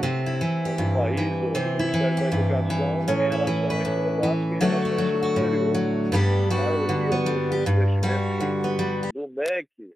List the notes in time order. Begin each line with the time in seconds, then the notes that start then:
0.03 C3 C4
0.26 E4
0.41 E3
0.65 G4
0.78 G2
1.17 E3
1.55 C3 C4
1.79 E4
1.94 E3
2.17 G4
2.32 G2
2.70 E3
3.08 A2 C#4
3.32 E4
3.47 E3
3.70 B4
3.85 A2
4.23 E3
4.61 D3 F#3 A3 D4 F#4
4.85 D4
4.98 F#3
5.23 F#4
5.36 A2
5.74 F#3
6.12 G2 G3 B3 D4 G4
6.50 G3 F#4
6.89 D3
7.12 B3
7.26 G3
7.52 G4
7.66 G2
8.03 G3 F#4
8.40 D3
8.64 B3
8.79 G3
9.03 G4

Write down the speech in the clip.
é, do país ou do Ministério da Educação em relação ao ensino básico e em relação ao ensino superior. Maioria do, dos investimentos do MEC